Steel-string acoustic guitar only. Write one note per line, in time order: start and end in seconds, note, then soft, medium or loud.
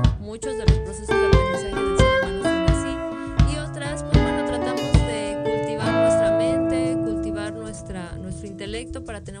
0.04 0.63 A2 medium
0.43 1.07 A4 soft
0.67 1.27 A2 medium
1.08 1.33 G4 loud
1.08 1.33 A4 medium
1.32 1.94 A2 medium
1.32 1.55 C5 medium
1.54 1.75 G4 medium
1.72 2.39 C#4 soft
1.76 1.99 G4 medium
1.98 2.62 A2 medium
1.98 2.22 C5 loud
2.22 2.44 G4 medium
2.40 2.65 C#4 soft
2.44 3.89 E4 loud
2.67 3.33 A2 medium
2.67 3.10 C#4 soft
3.11 4.11 C#4 soft
3.37 3.84 C#3 medium
3.85 4.15 D3 medium
4.12 4.87 E3 medium
4.12 5.75 B3 medium
4.12 4.93 D4 medium
4.12 4.61 G#4 medium
4.61 4.77 F#4 medium
4.77 5.45 G#4 medium
4.94 5.73 E3 medium
4.94 5.75 D4 medium
5.45 5.75 A4 medium
5.79 9.26 A2 medium
5.79 9.26 E3 medium
5.84 9.26 C#4 medium
5.84 9.05 E4 loud